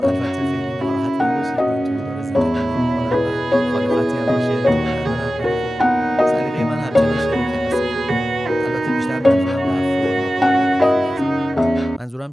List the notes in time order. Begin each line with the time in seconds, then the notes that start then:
0.02 F#2 F#4 C#5
0.41 C#3
0.81 C#4 E4 F#4
1.20 A#3 D#4 F#5
1.58 C#4 F#4 D#5
1.97 C#3
2.35 E2 E4 C#5
2.76 B2
3.11 E4 G#4 B4
3.52 B3 C#5
3.89 E4 G#4 B4
4.28 B2 D#5
4.64 D#2 F#4 C#5
5.05 A#2 G#4
5.43 F#4 A#4
5.80 B3 D#4 F#5
6.19 F#4 A#4 D#5
6.58 A#2
6.95 D#2 G#4 C#5
7.32 B3 F#4
7.72 F#4 G#4 B4
8.08 A#2 F#4
8.47 D#4 F#4 A#4
8.86 B3
9.24 F#2 C#4 C#5
9.62 C#3 F#4
10.03 F#4 A#4
10.42 C#4 F#5
10.79 E4 F#4 A#4 D#5
11.17 C#3 D#4
11.56 E2 C#4 E5